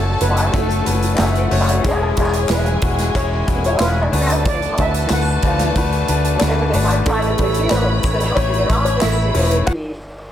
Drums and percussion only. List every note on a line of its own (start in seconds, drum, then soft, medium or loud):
0.21 closed hi-hat medium
0.37 closed hi-hat soft
0.54 kick medium
0.54 closed hi-hat medium
0.71 closed hi-hat soft
0.86 closed hi-hat medium
1.03 closed hi-hat soft
1.18 snare loud
1.18 clap medium
1.18 closed hi-hat medium
1.35 closed hi-hat soft
1.51 open hi-hat medium
1.69 closed hi-hat medium
1.84 kick loud
1.84 closed hi-hat medium
2.17 kick medium
2.17 closed hi-hat medium
2.34 closed hi-hat soft
2.49 snare loud
2.49 clap medium
2.49 closed hi-hat loud
2.66 closed hi-hat soft
2.82 kick medium
2.82 closed hi-hat medium
2.99 snare soft
2.99 closed hi-hat medium
3.15 kick medium
3.15 closed hi-hat medium
3.48 kick medium
3.48 closed hi-hat medium
3.64 closed hi-hat soft
3.80 snare loud
3.80 clap loud
3.80 closed hi-hat loud
4.13 open hi-hat medium
4.30 closed hi-hat medium
4.45 kick loud
4.45 closed hi-hat medium
4.62 closed hi-hat soft
4.78 kick medium
4.78 closed hi-hat medium
4.94 closed hi-hat soft
5.10 snare loud
5.10 clap medium
5.10 closed hi-hat loud
5.43 kick medium
5.43 closed hi-hat medium
5.59 snare soft
5.59 closed hi-hat medium
5.76 kick medium
5.76 closed hi-hat medium
5.93 closed hi-hat soft
6.08 closed hi-hat medium
6.25 closed hi-hat soft
6.41 snare loud
6.41 clap medium
6.41 closed hi-hat loud
6.74 open hi-hat medium
6.91 closed hi-hat medium
7.06 kick loud
7.06 closed hi-hat medium
7.22 closed hi-hat soft
7.38 kick medium
7.38 closed hi-hat medium
7.54 closed hi-hat soft
7.70 snare loud
7.70 clap medium
7.70 closed hi-hat loud
8.03 kick loud
8.03 closed hi-hat medium
8.20 closed hi-hat soft
8.37 kick medium
8.37 closed hi-hat medium
8.54 closed hi-hat soft
8.70 kick medium
8.70 closed hi-hat medium
8.86 closed hi-hat soft
9.01 snare loud
9.01 clap medium
9.01 closed hi-hat loud
9.35 open hi-hat medium
9.51 closed hi-hat medium
9.67 kick loud
9.67 closed hi-hat medium